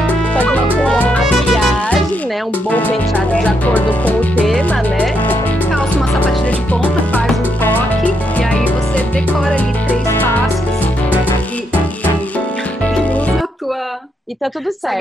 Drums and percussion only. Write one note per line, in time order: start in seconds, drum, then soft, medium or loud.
0.08 cowbell loud
0.08 high conga soft
0.08 long guiro medium
0.08 maracas medium
0.25 high conga soft
0.25 maracas soft
0.39 cowbell medium
0.39 high conga medium
0.39 short guiro medium
0.39 maracas medium
0.54 high conga soft
0.54 short guiro medium
0.54 maracas soft
0.69 cowbell loud
0.69 high conga soft
0.69 long guiro medium
0.69 maracas medium
0.86 high conga soft
0.86 maracas soft
1.00 cowbell medium
1.00 high conga medium
1.00 short guiro medium
1.00 maracas medium
1.15 cowbell medium
1.15 short guiro medium
1.15 maracas soft
1.30 cowbell loud
1.30 high conga loud
1.30 long guiro loud
1.30 maracas medium
1.46 cowbell loud
1.46 high conga loud
1.46 long guiro loud
1.46 maracas loud
1.61 cowbell medium
1.61 high conga loud
1.61 long guiro loud
1.61 maracas loud
1.92 cowbell loud
1.92 high conga loud
1.92 long guiro loud
1.92 maracas loud
2.54 cowbell loud
2.54 high conga soft
2.54 long guiro medium
2.54 maracas medium
2.69 high conga soft
2.69 maracas soft
2.84 cowbell medium
2.84 high conga medium
2.84 short guiro medium
2.84 maracas medium
2.99 high conga soft
2.99 short guiro medium
2.99 maracas soft
3.15 cowbell loud
3.15 high conga soft
3.15 long guiro medium
3.15 maracas medium
3.30 high conga soft
3.30 maracas soft
3.45 cowbell medium
3.45 high conga medium
3.45 short guiro medium
3.45 maracas medium
3.61 cowbell medium
3.61 short guiro medium
3.61 maracas soft
3.76 cowbell loud
3.76 long guiro medium
3.76 maracas medium
3.92 high conga soft
3.92 maracas soft
4.07 cowbell medium
4.07 high conga loud
4.07 short guiro medium
4.07 maracas medium
4.22 short guiro medium
4.22 maracas soft
4.38 cowbell loud
4.38 high conga soft
4.38 low conga medium
4.38 long guiro medium
4.38 maracas medium
4.53 high conga soft
4.53 maracas soft
4.68 cowbell medium
4.68 high conga medium
4.68 short guiro medium
4.68 maracas medium
4.84 high conga soft
4.84 short guiro medium
4.84 maracas soft
4.99 cowbell loud
4.99 high conga soft
4.99 long guiro medium
4.99 maracas medium
5.15 high conga soft
5.15 maracas soft
5.30 cowbell medium
5.30 high conga medium
5.30 short guiro medium
5.30 maracas medium
5.45 high conga soft
5.45 short guiro medium
5.45 maracas soft
5.61 cowbell loud
5.61 high conga soft
5.61 long guiro medium
5.61 maracas medium
5.77 high conga soft
5.77 maracas soft
5.91 cowbell medium
5.91 high conga medium
5.91 short guiro medium
5.91 maracas medium
6.07 cowbell medium
6.07 short guiro medium
6.07 maracas soft
6.22 cowbell loud
6.22 high conga soft
6.22 long guiro medium
6.22 maracas medium
6.38 high conga soft
6.38 maracas soft
6.53 cowbell medium
6.53 high conga loud
6.53 short guiro medium
6.53 maracas medium
6.68 high conga medium
6.68 short guiro medium
6.68 maracas soft
6.83 cowbell loud
6.83 high conga loud
6.83 long guiro medium
6.83 maracas medium
6.98 high bongo medium
6.98 high conga medium
6.98 maracas soft
7.14 cowbell medium
7.14 high bongo medium
7.14 low conga medium
7.14 short guiro medium
7.14 maracas medium
7.29 low bongo loud
7.29 low conga loud
7.29 short guiro medium
7.29 maracas soft
7.44 cowbell loud
7.44 high conga soft
7.44 long guiro medium
7.44 maracas medium
7.60 high conga soft
7.60 maracas soft
7.75 cowbell medium
7.75 high conga medium
7.75 short guiro medium
7.75 maracas medium
7.90 high conga soft
7.90 short guiro medium
7.90 maracas soft
8.05 cowbell loud
8.05 high conga soft
8.05 long guiro medium
8.05 maracas medium
8.20 high conga soft
8.20 maracas soft
8.36 cowbell medium
8.36 high conga medium
8.36 short guiro medium
8.36 maracas medium
8.51 cowbell medium
8.51 high conga medium
8.51 short guiro medium
8.51 maracas soft
8.66 cowbell loud
8.66 high conga soft
8.66 long guiro medium
8.66 maracas medium
8.81 high conga soft
8.81 maracas soft
8.97 cowbell medium
8.97 high conga loud
8.97 short guiro medium
8.97 maracas medium
9.12 short guiro medium
9.12 maracas soft
9.27 cowbell loud
9.27 high conga soft
9.27 low conga medium
9.27 long guiro medium
9.27 maracas medium
9.43 high conga soft
9.43 maracas soft
9.58 cowbell medium
9.58 high conga medium
9.58 short guiro medium
9.58 maracas medium
9.73 high conga soft
9.73 short guiro medium
9.73 maracas soft
9.88 cowbell loud
9.88 high conga soft
9.88 long guiro medium
9.88 maracas medium
10.04 high conga soft
10.04 maracas soft
10.20 cowbell medium
10.20 high conga medium
10.20 short guiro medium
10.20 maracas medium
10.35 high conga soft
10.35 short guiro medium
10.35 maracas soft
10.50 cowbell loud
10.50 high conga soft
10.50 long guiro medium
10.50 maracas medium
10.66 high conga soft
10.66 maracas soft
10.81 cowbell medium
10.81 high conga medium
10.81 short guiro medium
10.81 maracas medium
10.97 cowbell medium
10.97 short guiro medium
10.97 maracas soft
11.12 cowbell loud
11.12 high conga loud
11.12 long guiro loud
11.12 maracas loud
11.27 cowbell loud
11.27 high conga loud
11.27 long guiro loud
11.27 maracas medium
11.73 cowbell loud
11.73 high conga loud
11.73 long guiro loud
11.73 maracas loud
12.04 cowbell loud
12.04 high conga loud
12.04 long guiro medium
12.04 maracas loud
12.35 cowbell medium
12.35 high conga soft
12.35 long guiro medium
12.50 high conga soft
12.65 cowbell medium
12.65 high conga medium
12.65 short guiro medium
12.81 high conga soft
12.81 short guiro medium
12.96 cowbell loud
12.96 high conga soft
12.96 long guiro medium
13.12 high conga soft
13.27 cowbell medium
13.27 high conga medium
13.27 short guiro medium